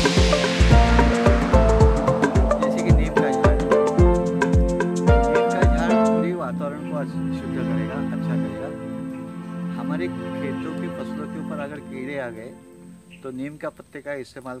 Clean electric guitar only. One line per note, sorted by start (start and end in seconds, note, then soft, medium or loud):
0.33 0.44 D5 medium
0.44 0.52 C5 medium
0.99 1.07 A#4 medium
1.26 1.34 D5 medium
1.53 1.62 C5 medium
1.69 1.75 A4 medium
1.81 1.89 A4 loud
2.08 2.16 C5 medium
2.51 2.57 D5 medium
2.63 2.71 C5 medium
3.17 3.25 A4 medium
3.44 3.52 D5 medium
3.71 3.80 C5 medium
3.87 3.93 A4 medium